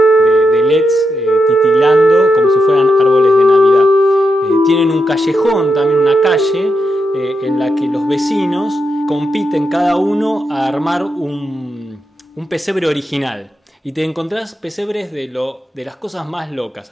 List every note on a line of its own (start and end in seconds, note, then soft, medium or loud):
0.00 0.72 A4 medium
0.70 1.07 A#4 medium
1.25 2.46 A4 medium
2.44 4.52 G4 medium
4.50 5.33 E4 medium
5.33 6.40 A4 medium
6.38 7.44 G4 soft
7.46 11.30 D4 soft